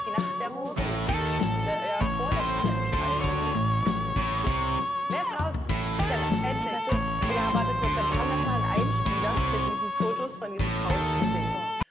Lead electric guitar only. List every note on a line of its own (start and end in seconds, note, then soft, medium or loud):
0.00 0.46 C#5 medium
1.09 2.04 A4 medium
2.01 2.40 C#5 medium
2.40 2.58 C5 medium
2.60 3.19 C5 medium
3.21 5.33 C#5 loud
5.99 6.95 A4 medium
6.89 7.30 C#5 medium
7.30 7.49 C5 medium
7.50 8.12 C5 medium
8.12 10.24 C#5 medium
10.91 11.83 A4 medium